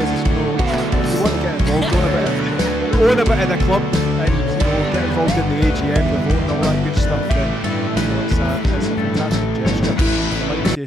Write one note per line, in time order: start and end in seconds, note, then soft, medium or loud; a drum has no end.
0.00 0.13 D2 medium
0.00 0.56 D3 medium
0.00 0.57 D3 medium
0.00 9.93 D3 medium
0.00 0.58 F#3 medium
0.00 4.57 F#3 medium
0.00 0.27 A3 medium
0.00 0.59 A3 medium
0.00 0.23 D4 medium
0.00 0.59 D4 medium
0.00 1.90 E4 medium
0.00 0.60 F#4 medium
0.00 4.57 A4 medium
0.00 0.26 C#5 medium
0.00 0.59 F#5 medium
0.23 0.48 A2 medium
0.23 0.59 A3 medium
0.23 0.61 D4 medium
0.23 0.92 C#5 medium
0.23 kick medium
0.23 ride medium
0.57 0.81 B2 loud
0.57 1.90 D3 medium
0.57 1.25 D3 medium
0.57 1.92 F#3 medium
0.57 1.91 A3 medium
0.57 1.27 A3 medium
0.57 1.94 D4 medium
0.57 0.96 E5 loud
0.57 kick loud
0.57 ride medium
0.61 1.29 D4 medium
0.61 1.95 F#4 medium
0.92 1.14 B2 medium
0.92 1.59 A4 medium
0.92 1.60 D5 medium
0.92 kick medium
0.92 ride medium
1.09 snare soft
1.24 1.47 D2 medium
1.24 1.91 D3 medium
1.24 1.92 A3 medium
1.24 snare loud
1.24 ride loud
1.24 tambourine medium
1.30 1.94 D4 medium
1.59 1.81 B1 medium
1.59 1.93 C#5 medium
1.59 kick medium
1.59 ride medium
1.91 2.15 D2 loud
1.91 3.24 D3 medium
1.91 2.57 D3 loud
1.91 3.27 F#3 medium
1.91 2.59 A3 medium
1.91 3.26 A3 medium
1.91 2.61 D4 loud
1.91 3.28 D4 medium
1.91 2.26 A4 medium
1.91 2.60 C#5 loud
1.91 7.26 F#5 medium
1.91 kick loud
1.91 ride loud
1.95 3.30 F#4 medium
2.26 2.48 B2 medium
2.26 2.60 B4 medium
2.26 ride medium
2.58 2.82 D2 medium
2.58 3.25 D3 medium
2.58 2.95 A3 medium
2.58 2.93 D4 medium
2.58 2.92 B4 medium
2.58 2.92 C#5 medium
2.58 snare loud
2.58 ride loud
2.58 tambourine medium
2.91 3.15 A2 medium
2.91 3.29 D4 medium
2.91 3.93 A4 loud
2.91 3.60 C#5 medium
2.91 kick medium
2.91 snare soft
2.91 ride medium
2.96 3.27 A3 medium
3.26 3.49 B2 medium
3.26 4.59 D3 medium
3.26 3.93 D3 medium
3.26 4.59 F#3 medium
3.26 4.60 A3 medium
3.26 3.94 A3 medium
3.26 4.62 D4 medium
3.26 kick loud
3.26 ride medium
3.30 3.97 D4 medium
3.30 4.61 F#4 medium
3.60 3.83 B2 medium
3.60 4.26 A4 medium
3.60 kick medium
3.60 ride medium
3.93 4.15 D2 medium
3.93 4.59 D3 medium
3.93 4.60 A3 medium
3.93 4.30 A4 medium
3.93 snare loud
3.93 ride medium
3.93 tambourine medium
3.97 7.32 D4 medium
4.27 4.50 B1 medium
4.27 4.60 C#5 medium
4.27 4.62 C#5 loud
4.27 kick medium
4.27 ride medium
4.59 4.83 G1 medium
4.59 5.92 G2 medium
4.59 5.26 G2 medium
4.59 5.93 D3 medium
4.59 5.28 D3 medium
4.59 9.94 G3 medium
4.59 5.95 G3 medium
4.59 7.27 B3 medium
4.59 5.94 B3 loud
4.59 5.97 D4 loud
4.59 5.97 G4 loud
4.59 4.94 A4 medium
4.59 7.27 B4 medium
4.59 5.28 D5 loud
4.59 kick loud
4.59 ride loud
4.65 5.31 G3 loud
4.93 5.16 E2 medium
4.93 5.28 B4 medium
4.93 ride medium
5.27 5.49 G1 medium
5.27 5.93 G2 medium
5.27 5.64 D3 medium
5.27 5.61 C#5 medium
5.27 5.98 F#5 loud
5.27 snare loud
5.27 ride medium
5.27 tambourine medium
5.31 5.61 G3 medium
5.62 5.84 D2 medium
5.62 5.95 D3 medium
5.62 5.97 G3 medium
5.62 6.29 B4 medium
5.62 kick medium
5.62 snare soft
5.62 ride medium
5.94 6.18 E2 loud
5.94 7.27 G2 medium
5.94 6.61 G2 medium
5.94 7.28 D3 medium
5.94 6.63 D3 loud
5.94 7.28 G3 medium
5.94 6.64 G3 medium
5.94 7.28 B3 medium
5.94 7.29 D4 medium
5.94 7.29 G4 medium
5.94 7.00 E5 loud
5.94 kick loud
5.94 ride medium
6.29 6.51 E2 medium
6.29 6.96 G4 medium
6.29 kick medium
6.29 ride medium
6.47 snare soft
6.61 6.83 G1 medium
6.61 7.28 G2 medium
6.61 7.29 D3 medium
6.61 snare loud
6.61 ride loud
6.61 tambourine medium
6.66 7.29 G3 medium
6.97 7.18 G#1 medium
6.97 7.30 B4 medium
6.97 7.31 D5 loud
6.97 kick medium
6.97 ride medium
7.29 7.52 A1 medium
7.29 8.61 A2 medium
7.29 7.96 A2 medium
7.29 8.62 E3 medium
7.29 7.98 E3 loud
7.29 8.62 G3 medium
7.29 9.95 A3 medium
7.29 7.99 A3 loud
7.29 8.63 C#4 medium
7.29 9.95 E4 medium
7.29 7.63 G4 medium
7.29 9.95 A4 medium
7.29 7.97 E5 medium
7.29 kick loud
7.29 ride medium
7.33 8.63 G4 medium
7.64 7.85 G2 medium
7.64 7.96 A4 medium
7.64 ride medium
7.96 8.18 A1 medium
7.96 8.62 A2 medium
7.96 8.31 E3 medium
7.96 8.29 B4 medium
7.96 snare loud
7.96 ride loud
7.96 tambourine medium
8.01 8.29 A3 medium
8.30 8.53 E2 medium
8.30 8.64 E3 medium
8.30 8.65 A3 medium
8.30 8.97 B4 medium
8.30 kick medium
8.30 ride medium
8.63 8.86 G2 medium
8.63 9.29 A2 medium
8.63 9.96 A2 medium
8.63 9.96 E3 medium
8.63 9.31 E3 medium
8.63 9.97 G3 medium
8.63 9.33 A3 medium
8.63 9.97 C#4 medium
8.63 9.98 G4 medium
8.63 kick loud
8.63 snare medium
8.82 snare medium
8.97 9.19 G2 medium
8.97 9.64 A4 medium
9.15 snare medium
9.30 9.53 A1 medium
9.30 9.96 A2 medium
9.30 9.97 E3 medium
9.30 snare medium
9.30 tambourine medium
9.34 9.98 A3 medium
9.64 9.86 G1 medium
9.64 9.98 C#5 medium
9.64 snare loud
9.83 snare loud
9.97 10.26 A1 medium
9.97 10.63 A2 medium
9.97 10.75 A2 medium
9.97 10.75 E3 medium
9.97 10.34 E3 loud
9.97 10.75 A3 medium
9.97 10.30 A3 loud
9.97 10.75 B3 medium
9.97 10.75 E4 medium
9.97 10.67 E4 loud
9.97 10.75 A4 medium
9.97 10.75 B4 medium
9.97 10.64 B4 medium
9.97 10.75 E5 medium
9.97 10.75 B5 loud
9.97 kick loud
9.97 crash loud
9.97 tambourine soft
9.97 crash medium
10.14 tambourine soft
10.30 10.59 A1 medium
10.30 10.65 E3 medium
10.30 10.67 A3 medium
10.30 tambourine medium
10.64 10.75 A1 medium
10.64 10.75 A2 medium
10.64 10.75 E3 medium
10.64 10.75 A3 medium
10.64 10.75 F#4 loud
10.64 10.75 A4 medium
10.64 snare loud
10.64 tambourine medium
10.64 crash medium